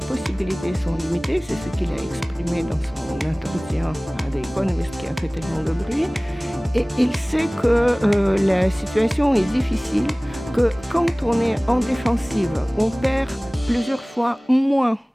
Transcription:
Already playing: D3 F3 A3 D4 E4 A4 D5 A5
0.01 D2 A4, open hi-hat, shaker
0.14 D2, mid tom, shaker
0.26 D4, finger snap, kick, ride, shaker
0.38 D2 E4, shaker
0.50 D2 F4, finger snap, open hi-hat, mid tom, shaker
0.63 D2 F4, mid tom, shaker
0.75 A4, kick, ride, shaker
0.87 D2 F4, shaker
0.99 D2 D3 A3 D4, open hi-hat, shaker
1.12 D2 D4, shaker
1.24 finger snap, kick, ride, shaker
1.37 A1 F4, shaker
1.49 A1 D3 A3 D4, open hi-hat, shaker
1.61 A1, shaker
1.73 G3 C4 E4 G4 C5 G5, kick, ride, shaker
1.86 C2 G4, shaker
1.98 C2 A4, open hi-hat, shaker
2.10 C2, mid tom, shaker
2.22 finger snap, kick, ride, shaker
2.35 C2 D4, shaker
2.47 C2 E4, open hi-hat, mid tom, shaker
2.60 A#1 E4, mid tom, shaker
2.72 A4, kick, ride, shaker
2.84 C2 E4, finger snap, shaker
2.96 C2 C3 G3 C4, open hi-hat, shaker
3.09 C2 C4, shaker
3.21 D4, finger snap, kick, ride, shaker
3.33 E2 E4, shaker
3.45 E2 C3 G3 C4, open hi-hat, shaker
3.58 E2, shaker
3.70 C3 G3 C4, kick, ride, shaker
3.82 C2 G4, shaker
3.94 C2 A4, open hi-hat, shaker
4.07 C2, mid tom, shaker
4.19 C4, finger snap, kick, ride, shaker
4.32 C2 D4, shaker
4.44 C2 E4, finger snap, open hi-hat, mid tom, shaker
4.56 C2 E4, mid tom, shaker
4.68 A4, kick, ride, shaker
4.81 C2 E4, shaker
4.93 C2 C3 G3 C4, open hi-hat, shaker
5.05 C2 C4, shaker
5.17 finger snap, kick, ride, shaker
5.30 C2 E4, shaker
5.42 C2 C3 G3 C4, open hi-hat, shaker
5.55 A#1, shaker
5.67 D3 F3 A3 D4 F4 A4 D5 A5, kick, ride, shaker
5.79 D2 A4, shaker
5.91 D2 A4, open hi-hat, shaker
6.04 D2, mid tom, shaker
6.16 finger snap, kick, ride, shaker
6.28 D2 E4, shaker
6.41 D2 F4, open hi-hat, mid tom, shaker
6.53 C2 F4, mid tom, shaker
6.65 A4, kick, ride, shaker
6.78 D2 F4, finger snap, shaker
6.90 D2 D3 A3 D4, open hi-hat, shaker
7.02 D2 D4, shaker
7.14 E4, finger snap, kick, ride, shaker
7.27 G2 F4, shaker
7.39 G2 D3 A3 D4, open hi-hat, shaker
7.51 G2, shaker
7.63 D3 A3 D4 E5, kick, ride, shaker
7.76 D2 A4, shaker
7.88 D2 A4, open hi-hat, shaker
8.01 D2, mid tom, shaker
8.13 D4, finger snap, kick, ride, shaker
8.25 D2 E4, shaker
8.37 D2 F4, finger snap, open hi-hat, mid tom, shaker
8.50 D2 F4, mid tom, shaker
8.62 A4, kick, ride, shaker
8.74 D2 F4, shaker
8.86 D2 D3 A3 D4, open hi-hat, shaker
8.99 D2 D4, shaker
9.11 finger snap, kick, ride, shaker
9.24 A1 F4, shaker
9.36 A1 D3 A3 D4, open hi-hat, shaker
9.48 A1, shaker
9.60 C3 G3 C4 E4 G4 C5 G5, kick, ride, shaker
9.73 C2 G4, shaker
9.85 C2 A4, open hi-hat, shaker
9.97 C2, mid tom, shaker
10.09 finger snap, kick, ride, shaker
10.22 C2 D4, shaker
10.34 C2 E4, open hi-hat, mid tom, shaker
10.46 A#1 E4, mid tom, shaker
10.59 A4, kick, ride, shaker
10.71 C2 E4, finger snap, shaker
10.83 C2 C3 G3 C4, open hi-hat, shaker
10.96 C2 C4, shaker
11.08 D4, finger snap, kick, ride, shaker
11.20 E2 E4, shaker
11.32 E2 C3 G3 C4, open hi-hat, shaker
11.45 E2, shaker
11.57 C3 G3 C4, kick, ride, shaker
11.69 C2 G4, shaker
11.81 C2 A4, open hi-hat, shaker
11.94 C2, mid tom, shaker
12.06 A#3, finger snap, kick, ride, shaker
12.19 C2 D4, shaker
12.31 C2 E4, finger snap, open hi-hat, mid tom, shaker
12.43 C2 E4, mid tom, shaker
12.55 A4, kick, ride, shaker
12.68 C2 E4, shaker
12.80 C2, open hi-hat, shaker
12.92 C2 C4, shaker
13.04 C3 G3 C4, finger snap, kick, ride, shaker
13.17 C2 E4, shaker
13.29 C2 G3, open hi-hat, shaker
13.42 A#1, shaker
13.54 D2 D3 A3 D4 F#4 D5 F#5, kick, crash

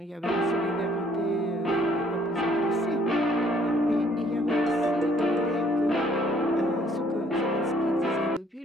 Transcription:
0.24 F3 A3 E4
0.29 G4
1.65 F3 A3 E4 G4
2.36 F3 A3 E4 G4
3.06 A#2 F3 A3 D4
3.11 F4
4.48 F3 A3 D4 F4
4.67 A4 F5
4.83 F4 D5
5.01 D4 A#4
5.18 F3 D4 F4 A4
5.37 D4 A#4
5.89 A2 E3 G3 C4
5.94 E4
7.31 E3 G3 C4 E4
8.02 E3 G3 C4 E4

